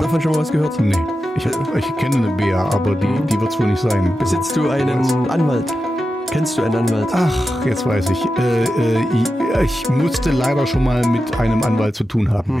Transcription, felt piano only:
\new Staff \with { instrumentName = "Felt piano" } { \time 4/4 \key fis \dorian \tempo 4 = 101 e'8 b16 cis'16 b16 cis'16 e'16 e'16 fis'8 e'16 dis'16 e'16 e'16 b16 dis'16 | e'8 b16 cis'16 b16 cis'16 e'16 e'16 fis'8 e'16 dis'16 e'16 e'16 b16 dis'16 | fis'8 b16 cis'16 b16 cis'16 e'16 e'16 fis'8 e'16 dis'16 e'16 fis'16 cis'16 e'16 | fis'8 b16 cis'16 b16 cis'16 e'16 e'16 fis'8 e'16 dis'16 e'16 fis'16 cis'16 e'16 |
e'8 b16 cis'16 b16 cis'16 e'16 e'16 fis'8 e'16 dis'16 e'16 e'16 b16 cis'16 | }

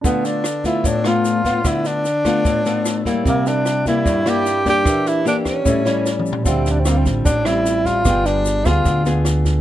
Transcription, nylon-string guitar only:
\new Staff \with { instrumentName = "Nylon-string guitar" } { \time 4/4 \key d \minor \tempo 4 = 150 << { <a b f'>4 r8 <a b f'>4 <a b f'>4 <a b f'>8 | <a b f'>4 r8 <a b f'>4 <a b f'>4 <g bes e'>8~ | <g bes e'>4. <g bes e'>4 <g bes e'>4 <bes d' g'>8~ | <bes d' g'>4 <bes d' g'>4 <g cis' e'>8 <g cis' e'>4. |
<g c' f'>4 <g c' f'>4 r8 <g c'>4. | <b f' aes'>4. <b f' aes'>4 <b f' aes'>4. | } \\ { d2 a,2 | d2 a,2 | c2 g,2 | e2 a,2 |
d2 a,2 | g2 d2 | } >> }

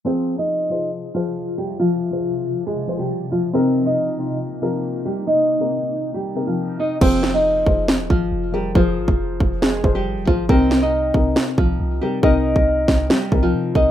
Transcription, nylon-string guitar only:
\new Staff \with { instrumentName = "Nylon-string guitar" } { \time 4/4 \key f \minor \tempo 4 = 138 <c' c''>8. <ees' ees''>4~ <ees' ees''>16 r8 <f f'>4 <g g'>8 | <f f'>2 <aes aes'>8. <g g'>8. <f f'>8 | <c' c''>8. <ees' ees''>4~ <ees' ees''>16 r8 <f f'>4 <g g'>8 | <ees' ees''>2 <g g'>8. <f f'>8. <ees' ees''>8 |
<c' c''>8. <ees' ees''>4~ <ees' ees''>16 r8 <f f'>4 <g g'>8 | <f f'>2 <aes aes'>8. <g g'>8. <f f'>8 | <c' c''>8. <ees' ees''>4~ <ees' ees''>16 r8 <f f'>4 <g g'>8 | <ees' ees''>2 <g g'>8. <f f'>8. <ees' ees''>8 | }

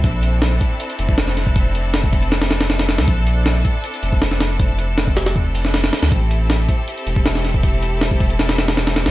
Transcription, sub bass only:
\new Staff \with { instrumentName = "Sub bass" } { \clef bass \time 4/4 \key bes \lydian \tempo 4 = 158 bes,,4. r4 f,,4.~ | f,,2.~ f,,8. d,16 | bes,,4. r4 f,,4.~ | f,,2.~ f,,8 r16 d,16 |
a,,4. r4 e,,4.~ | e,,2.~ e,,8. d,16 | }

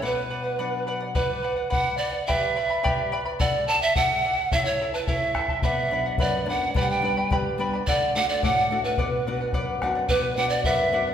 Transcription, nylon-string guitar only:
\new Staff \with { instrumentName = "Nylon-string guitar" } { \time 2/4 \key b \minor \tempo 4 = 107 b,4 <fis b d'>4 | r2 | r2 | r2 |
r2 | b,8 <fis b d'>8 fis,8 <fis b d'>8 | g,8 <g b d'>8 d8 <g b d'>8 | d8 <a d' fis'>8 a,8 <a d' fis'>8 |
b,8 <b d' fis'>8 fis,8 <b d' fis'>8 | b,8 <b d' fis'>8 fis,8 <b d' fis'>8 | }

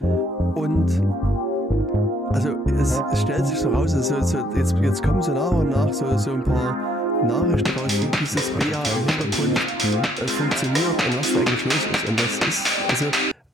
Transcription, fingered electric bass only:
\new Staff \with { instrumentName = "Fingered electric bass" } { \clef bass \time 4/4 \key f \minor \tempo 4 = 126 f,16 r8 f,16 r8 f,8 g,16 r16 g,,16 r8. aes,,16 r16 | aes,16 r8 aes,16 r8 des,8 des16 r16 aes,16 r16 des16 r8 des,16 | f,16 r8 f,16 r8 f,8 g,16 r16 g,,16 r8. aes,,16 r16 | aes,16 r8 aes,16 r8 des,16 r2 aes,16 |
r8. f,16 r8 f,8 g,16 r16 g,,16 r8. aes,,16 r16 | aes,16 r8 aes,16 r8 des,8 des16 r16 aes,16 r16 des16 r8 des,16 | f,16 r8 f,16 r8 f,8 g,16 r16 g,,16 r8. aes,,16 r16 | }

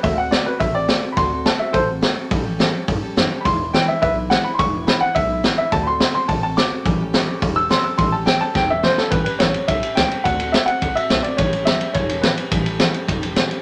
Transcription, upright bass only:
\new Staff \with { instrumentName = "Upright bass" } { \clef bass \time 4/4 \key a \mixolydian \tempo 4 = 212 d,4. r8 a,,4. r8 | d,4. r8 a,,4. r8 | a,,4. r8 g,,8 r8 fis,,8 r8 | e,,4. r8 b,,4. r8 |
e,,4. r8 b,,4. r8 | d,4. r8 a,,4. r8 | a,,4. r8 e,,4. r8 | a,,4. r8 e,,4. r8 |
a,,8 r8 a,,8 r8 b,,8 r8 cis,8 r8 | d,4. r8 c,8 r8 b,,8 r8 | a,,4. r8 e,,4. r8 | a,,4. r8 e,,4. r8 | }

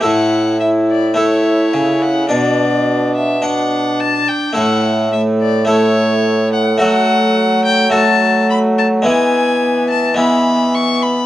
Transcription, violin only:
\new Staff \with { instrumentName = "Violin" } { \time 4/4 \key a \mixolydian \tempo 4 = 107 fis''4 e''8 d''8 cis''4. fis''8 | d''4. e''8 fis''4 a''8 g''8 | fis''4 e''8 d''8 cis''4. fis''8 | fis''4. g''8 a''4 b''8 a''8 |
gis''4. a''8 b''4 cis'''8 b''8 | }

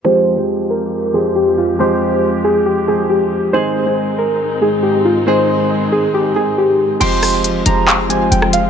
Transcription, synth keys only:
\new Staff \with { instrumentName = "Synth keys" } { \time 4/4 \key f \minor \tempo 4 = 138 c''4 r8 bes'4 aes'8 g'8 f'8 | c''4 r8 aes'8 g'8 aes'8 g'4 | c''4 r8 bes'4 aes'8 g'8 f'8 | c''4 r8 aes'8 g'8 aes'8 g'4 |
c'''4 r8 bes''4 aes''8 g''8 f''8 | }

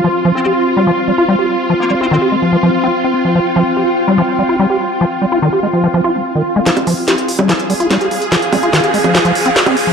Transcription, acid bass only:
\new Staff \with { instrumentName = "Acid bass" } { \clef bass \time 4/4 \key f \minor \tempo 4 = 145 f16 r16 f16 r16 g'16 r8 g16 f16 r16 g16 f'16 g16 g'16 r8 | f16 r16 g16 f'16 ees16 g'16 aes16 f16 f16 f16 r16 c'16 r16 c'16 r16 f16 | f16 r16 f16 r16 g'16 r8 g16 f16 r16 g16 f'16 g16 g'16 r8 | f16 r16 g16 f'16 ees16 g'16 aes16 f16 f16 f16 f'16 f16 r16 ees16 r16 aes16 |
f16 r16 f16 r16 g'16 r8 g16 f16 r16 g16 f'16 g16 g'16 r8 | f16 r16 g16 f'16 ees16 g'16 aes16 f16 f16 f16 r16 c'16 r16 c'16 r16 f16 | }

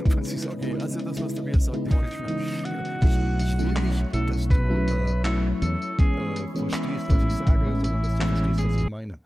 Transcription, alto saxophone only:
\new Staff \with { instrumentName = "Alto saxophone" } { \time 4/4 \key b \mixolydian \tempo 4 = 81 r2 r8 dis'4 fis'8~ | fis'4. a'8 b'4 a'8 a'8 | gis'8 r8 e'4. e'4 gis'8 | }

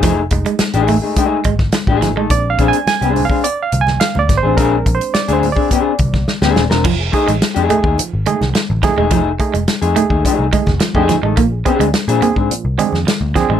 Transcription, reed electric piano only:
<<
  \new Staff \with { instrumentName = "Reed electric piano" } { \time 4/4 \key bes \major \tempo 4 = 106 c''16 r2. r8. | \tuplet 3/2 { d''8 f''8 aes''8 aes''4 f''8 d''8 f''8 aes''8 f''8 d''8 c''8 } | \tuplet 3/2 { bes'4 c''8 d''8 c''8 d''8~ } d''4 r4 | r16 <ees' gis'>16 <a ees' gis'>16 r16 <ees' gis'>16 r16 <a ees' gis'>16 r8. <a ees' gis'>16 <ees' gis'>16 r8 <a ees' gis'>16 r16 |
r16 <ees' gis'>16 <a ees' gis'>16 r16 <ees' gis'>16 r16 <a ees' gis'>16 r8. <a ees' gis'>16 <ees' gis'>16 r16 <a ees' gis'>16 <ees' gis'>16 r16 | r16 <d' aes'>16 <c' d' aes'>16 r16 <d' aes'>16 r16 <c' d' aes'>16 r8. <c' d' aes'>16 <d' aes'>16 r8 <c' d' aes'>16 r16 | }
  \new Staff \with { instrumentName = "Reed electric piano" } { \clef bass \time 4/4 \key bes \major r8 <gis a ees'>4. <gis a ees'>8 r4. | <aes c' d'>4. <aes c' d'>8 r2 | <aes c' d'>4. r2 r8 | f16 r4 f16 r8 f16 r4. r16 |
f16 r4 f16 r8 f16 r8. f16 r8. | <bes, f>16 r4 <bes, f>16 r8 <bes, f>16 r4. r16 | }
>>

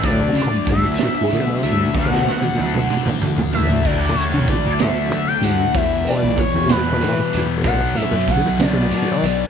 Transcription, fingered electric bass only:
\new Staff \with { instrumentName = "Fingered electric bass" } { \clef bass \time 6/8 \key d \mixolydian \tempo 4. = 63 d,8 r8 d,8 r8 d16 r16 d,8 | d,8 r8 d,8 r8 d16 r16 d,8 | d,8 r16 a,,16 r16 d,8. d16 r16 d,8 | e,8 r16 b,,16 r16 e,8. e16 r16 e,8 |
b,,8 r16 fis,16 r16 b,,8. b,16 r16 b,,8 | }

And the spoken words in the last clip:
äh, rum Kompromittiert wurde. Genau, Mhm. dann muss dieses Zertifikat zurückgerufen werden, muss es quasi ungültig gemacht werden. Mhm. Und das, in dem Fall war das die, äh, von der Deutschen Telekom so eine CA